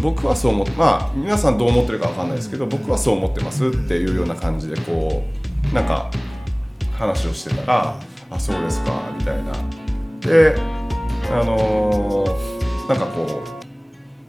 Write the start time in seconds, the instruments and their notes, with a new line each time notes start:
0.00 808-style bass A#1
0.18 snare
0.32 kick, closed hi-hat
0.50 closed hi-hat
0.66 snare, closed hi-hat
1.00 808-style bass G#1, kick, closed hi-hat
1.34 kick, closed hi-hat
1.68 808-style bass A#1, snare, open hi-hat
2.02 snare, closed hi-hat
2.22 snare
2.37 closed hi-hat
2.55 closed hi-hat
2.71 closed hi-hat
2.89 kick
3.05 closed hi-hat
3.23 kick
3.39 snare, closed hi-hat
3.73 808-style bass F#1, kick, closed hi-hat
4.07 808-style bass C2, closed hi-hat
4.26 closed hi-hat
4.42 808-style bass F#1, closed hi-hat
4.76 snare, closed hi-hat
4.94 kick
5.10 808-style bass F#1, closed hi-hat
5.44 808-style bass A#1, kick, closed hi-hat
5.64 snare
5.78 clean electric guitar A#3 C#4 F4 G#4, kick, closed hi-hat
5.96 closed hi-hat
6.12 snare, closed hi-hat
6.47 808-style bass G#1, kick, closed hi-hat
6.81 kick, closed hi-hat
7.15 808-style bass A#1, snare, open hi-hat
7.49 snare, closed hi-hat
7.69 snare
7.83 closed hi-hat
8.01 closed hi-hat
8.17 closed hi-hat
8.35 kick
8.49 clean electric guitar A3 C#4 F#4, closed hi-hat
8.53 clean electric guitar A4
8.69 kick
8.86 snare, closed hi-hat
9.20 808-style bass F#1, kick, closed hi-hat
9.54 808-style bass C2, closed hi-hat
9.72 closed hi-hat
9.87 808-style bass F#1, closed hi-hat
10.22 snare, closed hi-hat
10.40 kick
10.55 808-style bass F#1, clean electric guitar A#3 C#4 F4 A#4, closed hi-hat
10.90 808-style bass A#1, analog synth pad A#3 F4 G#4, santur A#4, kick, closed hi-hat, shaker
11.09 snare, triangle
11.22 clean electric guitar A#3 C#4 F4 G#4, santur C5, kick, closed hi-hat, shaker
11.42 closed hi-hat, shaker
11.57 snare, closed hi-hat, shaker
11.92 808-style bass G#1, kick, closed hi-hat, shaker
12.10 shaker
12.26 santur C#5, kick, closed hi-hat, shaker
12.60 808-style bass A#1, snare, open hi-hat, shaker
12.78 triangle, shaker
12.94 santur F5, snare, closed hi-hat, shaker
13.14 snare
13.28 closed hi-hat, shaker
13.46 closed hi-hat, shaker